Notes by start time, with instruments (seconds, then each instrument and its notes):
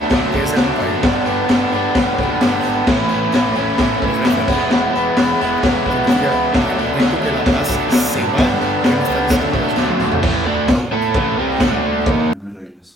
Already playing: overdriven electric guitar D3 F#3 A3 D4
0.09 picked electric bass D2, overdriven electric guitar D3 F#3, kick, snare, open hi-hat, tambourine
0.14 overdriven electric guitar A3 D4
0.34 picked electric bass D2, overdriven electric guitar F#3 A3 D4, kick
0.56 picked electric bass D2, overdriven electric guitar D3 F#3 A3 D4, snare, open hi-hat, tambourine
0.80 picked electric bass F#1, tambourine
1.02 picked electric bass G1, overdriven electric guitar G2 D3 G3 B3 D4, kick, snare, open hi-hat, tambourine
1.26 picked electric bass G1, overdriven electric guitar G3 B3 D4, tambourine
1.48 picked electric bass G1, overdriven electric guitar D3 G3 B3 D4, snare, open hi-hat, tambourine
1.72 picked electric bass G1, overdriven electric guitar G3 B3 D4, tambourine
1.95 picked electric bass G1, overdriven electric guitar G2 D3 G3 B3 D4, kick, snare, open hi-hat, tambourine
2.19 picked electric bass D2, overdriven electric guitar G3 B3 D4, kick, tambourine
2.41 picked electric bass G1, overdriven electric guitar D3 G3 B3, snare, open hi-hat, tambourine
2.45 overdriven electric guitar D4
2.64 picked electric bass G#1, tambourine
2.87 picked electric bass A1, overdriven electric guitar A2 E3 A3 C#4 E4, kick, snare, tambourine, crash
3.09 picked electric bass A1, overdriven electric guitar A3 C#4 E4, tambourine
3.32 picked electric bass A1, overdriven electric guitar E3 A3 C#4 E4, snare, open hi-hat, tambourine
3.56 picked electric bass A1, overdriven electric guitar A3 C#4 E4, tambourine
3.78 picked electric bass A1, overdriven electric guitar A2 E3 A3 C#4 E4, kick, snare, open hi-hat, tambourine
4.02 picked electric bass A1, overdriven electric guitar C#4 E4, kick
4.06 overdriven electric guitar A3
4.25 picked electric bass F#1, overdriven electric guitar E3 A3 C#4 E4, snare, open hi-hat, tambourine
4.48 picked electric bass E1, overdriven electric guitar E3 G#3 B3 E4, kick, tambourine, crash
4.70 picked electric bass E1, overdriven electric guitar E3 G#3 B3 E4, snare, tambourine
4.94 picked electric bass E1, overdriven electric guitar G#3 B3 E4, tambourine
5.17 picked electric bass E1, overdriven electric guitar E3 G#3 B3 E4, snare, open hi-hat, tambourine
5.41 picked electric bass E1, overdriven electric guitar G#3 B3 E4, tambourine
5.62 picked electric bass E1, overdriven electric guitar E3 G#3 B3 E4, kick, snare, open hi-hat, tambourine
5.85 picked electric bass B1, overdriven electric guitar G#3 B3 E4, kick
6.07 picked electric bass E1, overdriven electric guitar E3 G#3 B3 E4, snare, open hi-hat, tambourine
6.32 picked electric bass C#2, tambourine
6.53 picked electric bass D2, overdriven electric guitar D3 F#3 A3 D4, kick, snare, open hi-hat, tambourine
6.75 picked electric bass D2, overdriven electric guitar F#3 A3 D4, tambourine
6.98 picked electric bass D2, overdriven electric guitar D3 F#3 A3 D4, snare, open hi-hat, tambourine
7.22 picked electric bass D2, overdriven electric guitar F#3 A3 D4, tambourine
7.45 picked electric bass D2, overdriven electric guitar D3 F#3 A3 D4, kick, snare, open hi-hat, tambourine
7.68 picked electric bass D2, overdriven electric guitar F#3 A3 D4, kick
7.90 picked electric bass D2, overdriven electric guitar D3 F#3 A3 D4, snare, open hi-hat, tambourine
8.15 picked electric bass G2, tambourine
8.36 picked electric bass G1, overdriven electric guitar G2 D3 G3 B3 D4, kick, snare, open hi-hat, tambourine
8.60 picked electric bass G1, overdriven electric guitar G3 B3 D4, tambourine
8.83 picked electric bass G1, overdriven electric guitar D3 G3 B3 D4, snare, open hi-hat, tambourine
9.05 picked electric bass C#2, overdriven electric guitar G3 B3 D4, tambourine
9.30 picked electric bass D2, overdriven electric guitar D3 F#3 A3 D4, kick, snare, open hi-hat, tambourine
9.52 picked electric bass A2, overdriven electric guitar F#3 A3 D4, kick, tambourine
9.75 picked electric bass D2, overdriven electric guitar D3 F#3 A3 D4, snare, tambourine
9.88 high tom
10.00 picked electric bass D2, mid tom, tambourine
10.12 floor tom
10.22 picked electric bass A1, overdriven electric guitar A2 E3 A3, kick, crash
10.43 picked electric bass D2, overdriven electric guitar D3 A3 D4
10.68 muted picked electric bass stroke, muted overdriven electric guitar stroke, kick, snare, tambourine, crash
10.91 picked electric bass A2, overdriven electric guitar A3 E4 A4
11.14 picked electric bass A1, overdriven electric guitar A2 E3 A3, kick, crash
11.37 picked electric bass C2, overdriven electric guitar C3 G3 C4
11.60 picked electric bass D2, overdriven electric guitar D3 A3 D4, kick, snare, tambourine, crash
12.06 picked electric bass D#2, overdriven electric guitar D#3 A#3 D#4, kick, crash